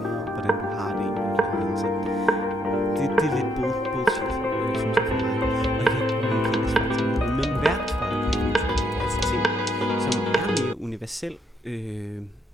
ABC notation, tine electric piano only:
X:1
M:4/4
L:1/16
Q:"Swing 16ths" 1/4=134
K:Aphr
V:1 name="Tine electric piano"
z8 [G,DFAB] z [G,DFAB] z2 [G,DFAB]3- | [G,DFAB]6- [G,DFAB] [G,DFAB] [G,DFAB]3 [G,DFAB] z [A,,CEG=B] z2 | z8 [A,,CEG=B] z [A,,CEGA] z2 [A,,CEGB]3- | [A,,CEG=B]6- [A,,CEGB] [A,,CEGB] [A,,CEGB]3 [A,,CEGB]2 [A,,CEGB] [A,,CEGB] z |
z8 [_A,,_C_E_GB] z [A,,CEG_A] z2 [A,,CEGB]3- | [_A,,_C_E_GB]6- [A,,CEGB] [A,,CEGB] [A,,CEGB]3 [A,,CEGB] z [A,,CEGB] z2 |]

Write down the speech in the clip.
noget om, hvordan du har det i virkeligheden. Så det, det er lidt bull, bullshit, øh, synes jeg for mig. Og jeg kan ikke bruge en kendisfaktor eller noget, men mm. værktøjer kan jeg bruge til noget. Altså ting, som er mere universel, øh,